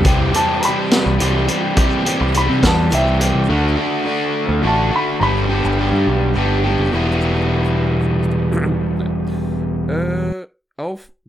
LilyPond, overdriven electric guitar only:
\new Staff \with { instrumentName = "Overdriven electric guitar" } { \time 6/8 \key e \minor \tempo 4. = 70 <c e g c' g'>8 <c e g c' g'>8 <e g c' g'>4 <e g c' g'>8 <g c' g'>8 | <c e g c' g'>8 <c e g c' g'>8 <e g c' g'>4 <e g c' g'>8 <g c' g'>8 | <d a d' fis'>8 <d a d' fis'>8 <d a d' fis'>4 <d a d' fis'>8 <a d' fis'>8 | <g, d g b d' g'>8 <g, d g b d' g'>8 <g b d' g'>4 <g b d' g'>8 <g b d' g'>8 |
<e, b, e g b e'>2.~ | <e, b, e g b e'>2. | }